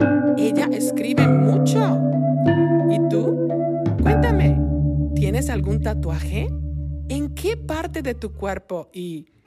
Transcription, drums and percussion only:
0, 0, Header, 1, 2, 480
1, 0, Start_track
1, 0, Tempo, 1174168
1, 481, Tempo, 1279318
1, 961, Tempo, 1405152
1, 1441, Time_signature, 4, 2, 24, 8
1, 1441, Tempo, 1474201
1, 2981, End_track
2, 0, Start_track
2, 0, Title_t, "Kendang"
2, 112, Note_on_c, 9, 62, 20
2, 152, Note_off_c, 9, 62, 0
2, 234, Note_on_c, 9, 63, 47
2, 275, Note_off_c, 9, 63, 0
2, 481, Note_on_c, 9, 63, 58
2, 481, Note_on_c, 9, 64, 57
2, 518, Note_off_c, 9, 63, 0
2, 518, Note_off_c, 9, 64, 0
2, 597, Note_on_c, 9, 62, 19
2, 635, Note_off_c, 9, 62, 0
2, 836, Note_on_c, 9, 62, 25
2, 874, Note_off_c, 9, 62, 0
2, 962, Note_on_c, 9, 64, 60
2, 996, Note_off_c, 9, 64, 0
2, 1076, Note_on_c, 9, 62, 25
2, 1111, Note_off_c, 9, 62, 0
2, 1317, Note_on_c, 9, 62, 24
2, 1352, Note_off_c, 9, 62, 0
2, 1441, Note_on_c, 9, 64, 86
2, 1473, Note_off_c, 9, 64, 0
2, 2981, End_track
0, 0, End_of_file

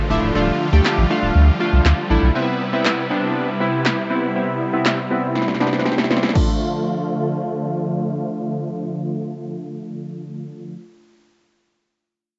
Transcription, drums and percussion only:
0, 0, Header, 1, 2, 480
1, 0, Start_track
1, 0, Tempo, 500000
1, 339, Time_signature, 4, 2, 24, 8
1, 11890, End_track
2, 0, Start_track
2, 0, Title_t, "Drums"
2, 819, Note_on_c, 9, 39, 114
2, 821, Note_on_c, 9, 38, 87
2, 915, Note_off_c, 9, 39, 0
2, 917, Note_off_c, 9, 38, 0
2, 1781, Note_on_c, 9, 39, 118
2, 1783, Note_on_c, 9, 38, 97
2, 1877, Note_off_c, 9, 39, 0
2, 1879, Note_off_c, 9, 38, 0
2, 2739, Note_on_c, 9, 39, 110
2, 2741, Note_on_c, 9, 38, 84
2, 2835, Note_off_c, 9, 39, 0
2, 2837, Note_off_c, 9, 38, 0
2, 3701, Note_on_c, 9, 39, 109
2, 3703, Note_on_c, 9, 38, 93
2, 3797, Note_off_c, 9, 39, 0
2, 3799, Note_off_c, 9, 38, 0
2, 4660, Note_on_c, 9, 39, 109
2, 4662, Note_on_c, 9, 38, 86
2, 4756, Note_off_c, 9, 39, 0
2, 4758, Note_off_c, 9, 38, 0
2, 5139, Note_on_c, 9, 38, 53
2, 5199, Note_off_c, 9, 38, 0
2, 5199, Note_on_c, 9, 38, 47
2, 5261, Note_off_c, 9, 38, 0
2, 5261, Note_on_c, 9, 38, 58
2, 5320, Note_off_c, 9, 38, 0
2, 5320, Note_on_c, 9, 38, 52
2, 5379, Note_off_c, 9, 38, 0
2, 5379, Note_on_c, 9, 38, 65
2, 5439, Note_off_c, 9, 38, 0
2, 5439, Note_on_c, 9, 38, 55
2, 5499, Note_off_c, 9, 38, 0
2, 5499, Note_on_c, 9, 38, 69
2, 5560, Note_off_c, 9, 38, 0
2, 5560, Note_on_c, 9, 38, 60
2, 5620, Note_off_c, 9, 38, 0
2, 5620, Note_on_c, 9, 38, 74
2, 5680, Note_off_c, 9, 38, 0
2, 5680, Note_on_c, 9, 38, 66
2, 5741, Note_off_c, 9, 38, 0
2, 5741, Note_on_c, 9, 38, 85
2, 5799, Note_off_c, 9, 38, 0
2, 5799, Note_on_c, 9, 38, 75
2, 5860, Note_off_c, 9, 38, 0
2, 5860, Note_on_c, 9, 38, 84
2, 5918, Note_off_c, 9, 38, 0
2, 5918, Note_on_c, 9, 38, 78
2, 5979, Note_off_c, 9, 38, 0
2, 5979, Note_on_c, 9, 38, 96
2, 6039, Note_off_c, 9, 38, 0
2, 6039, Note_on_c, 9, 38, 82
2, 6099, Note_on_c, 9, 49, 83
2, 6100, Note_on_c, 9, 36, 103
2, 6135, Note_off_c, 9, 38, 0
2, 6195, Note_off_c, 9, 49, 0
2, 6196, Note_off_c, 9, 36, 0
2, 11890, End_track
0, 0, End_of_file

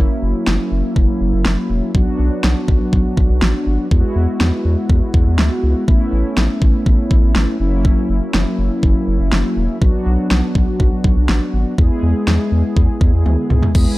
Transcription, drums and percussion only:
0, 0, Header, 1, 2, 480
1, 0, Start_track
1, 0, Tempo, 491803
1, 1899, Time_signature, 4, 2, 24, 8
1, 13636, End_track
2, 0, Start_track
2, 0, Title_t, "Drums"
2, 460, Note_on_c, 9, 38, 112
2, 558, Note_off_c, 9, 38, 0
2, 938, Note_on_c, 9, 36, 90
2, 1036, Note_off_c, 9, 36, 0
2, 1419, Note_on_c, 9, 38, 100
2, 1516, Note_off_c, 9, 38, 0
2, 1900, Note_on_c, 9, 36, 104
2, 1998, Note_off_c, 9, 36, 0
2, 2380, Note_on_c, 9, 38, 113
2, 2478, Note_off_c, 9, 38, 0
2, 2619, Note_on_c, 9, 36, 86
2, 2717, Note_off_c, 9, 36, 0
2, 2859, Note_on_c, 9, 36, 88
2, 2956, Note_off_c, 9, 36, 0
2, 3098, Note_on_c, 9, 36, 94
2, 3195, Note_off_c, 9, 36, 0
2, 3338, Note_on_c, 9, 38, 106
2, 3435, Note_off_c, 9, 38, 0
2, 3820, Note_on_c, 9, 36, 102
2, 3917, Note_off_c, 9, 36, 0
2, 4300, Note_on_c, 9, 38, 113
2, 4398, Note_off_c, 9, 38, 0
2, 4778, Note_on_c, 9, 36, 89
2, 4876, Note_off_c, 9, 36, 0
2, 5017, Note_on_c, 9, 36, 96
2, 5115, Note_off_c, 9, 36, 0
2, 5257, Note_on_c, 9, 38, 105
2, 5355, Note_off_c, 9, 38, 0
2, 5740, Note_on_c, 9, 36, 103
2, 5837, Note_off_c, 9, 36, 0
2, 6221, Note_on_c, 9, 38, 113
2, 6318, Note_off_c, 9, 38, 0
2, 6458, Note_on_c, 9, 36, 88
2, 6556, Note_off_c, 9, 36, 0
2, 6698, Note_on_c, 9, 36, 88
2, 6796, Note_off_c, 9, 36, 0
2, 6937, Note_on_c, 9, 36, 95
2, 7035, Note_off_c, 9, 36, 0
2, 7178, Note_on_c, 9, 38, 100
2, 7276, Note_off_c, 9, 38, 0
2, 7660, Note_on_c, 9, 36, 103
2, 7758, Note_off_c, 9, 36, 0
2, 8141, Note_on_c, 9, 38, 114
2, 8239, Note_off_c, 9, 38, 0
2, 8619, Note_on_c, 9, 36, 89
2, 8716, Note_off_c, 9, 36, 0
2, 9099, Note_on_c, 9, 38, 102
2, 9196, Note_off_c, 9, 38, 0
2, 9580, Note_on_c, 9, 36, 103
2, 9678, Note_off_c, 9, 36, 0
2, 10062, Note_on_c, 9, 38, 112
2, 10159, Note_off_c, 9, 38, 0
2, 10299, Note_on_c, 9, 36, 87
2, 10397, Note_off_c, 9, 36, 0
2, 10539, Note_on_c, 9, 36, 87
2, 10637, Note_off_c, 9, 36, 0
2, 10778, Note_on_c, 9, 36, 96
2, 10876, Note_off_c, 9, 36, 0
2, 11018, Note_on_c, 9, 38, 102
2, 11116, Note_off_c, 9, 38, 0
2, 11501, Note_on_c, 9, 36, 106
2, 11598, Note_off_c, 9, 36, 0
2, 11982, Note_on_c, 9, 38, 114
2, 12080, Note_off_c, 9, 38, 0
2, 12459, Note_on_c, 9, 36, 88
2, 12557, Note_off_c, 9, 36, 0
2, 12698, Note_on_c, 9, 36, 97
2, 12795, Note_off_c, 9, 36, 0
2, 12940, Note_on_c, 9, 48, 53
2, 13038, Note_off_c, 9, 48, 0
2, 13179, Note_on_c, 9, 45, 82
2, 13276, Note_off_c, 9, 45, 0
2, 13299, Note_on_c, 9, 43, 86
2, 13396, Note_off_c, 9, 43, 0
2, 13418, Note_on_c, 9, 49, 88
2, 13420, Note_on_c, 9, 36, 106
2, 13516, Note_off_c, 9, 49, 0
2, 13517, Note_off_c, 9, 36, 0
2, 13636, End_track
0, 0, End_of_file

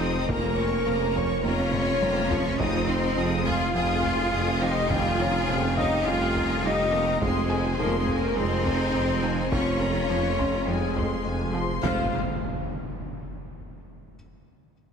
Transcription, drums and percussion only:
0, 0, Header, 1, 2, 480
1, 0, Start_track
1, 0, Key_signature, -4, "minor"
1, 0, Tempo, 576923
1, 241, Time_signature, 4, 2, 24, 8
1, 12416, End_track
2, 0, Start_track
2, 0, Title_t, "Taiko and cinematic ensemble drums"
2, 2, Note_on_c, 9, 37, 42
2, 86, Note_off_c, 9, 37, 0
2, 241, Note_on_c, 9, 41, 111
2, 324, Note_off_c, 9, 41, 0
2, 965, Note_on_c, 9, 43, 62
2, 1048, Note_off_c, 9, 43, 0
2, 1442, Note_on_c, 9, 45, 92
2, 1525, Note_off_c, 9, 45, 0
2, 1682, Note_on_c, 9, 48, 100
2, 1766, Note_off_c, 9, 48, 0
2, 1920, Note_on_c, 9, 43, 103
2, 2004, Note_off_c, 9, 43, 0
2, 2160, Note_on_c, 9, 41, 109
2, 2243, Note_off_c, 9, 41, 0
2, 2882, Note_on_c, 9, 43, 64
2, 2965, Note_off_c, 9, 43, 0
2, 3360, Note_on_c, 9, 43, 69
2, 3444, Note_off_c, 9, 43, 0
2, 4079, Note_on_c, 9, 41, 116
2, 4162, Note_off_c, 9, 41, 0
2, 4801, Note_on_c, 9, 43, 63
2, 4884, Note_off_c, 9, 43, 0
2, 5284, Note_on_c, 9, 43, 66
2, 5367, Note_off_c, 9, 43, 0
2, 6003, Note_on_c, 9, 41, 113
2, 6086, Note_off_c, 9, 41, 0
2, 6723, Note_on_c, 9, 43, 62
2, 6807, Note_off_c, 9, 43, 0
2, 7206, Note_on_c, 9, 43, 63
2, 7289, Note_off_c, 9, 43, 0
2, 7683, Note_on_c, 9, 37, 45
2, 7766, Note_off_c, 9, 37, 0
2, 7922, Note_on_c, 9, 41, 107
2, 8005, Note_off_c, 9, 41, 0
2, 8646, Note_on_c, 9, 43, 65
2, 8729, Note_off_c, 9, 43, 0
2, 9126, Note_on_c, 9, 43, 62
2, 9210, Note_off_c, 9, 43, 0
2, 9605, Note_on_c, 9, 37, 45
2, 9689, Note_off_c, 9, 37, 0
2, 9844, Note_on_c, 9, 43, 103
2, 9927, Note_off_c, 9, 43, 0
2, 12416, End_track
0, 0, End_of_file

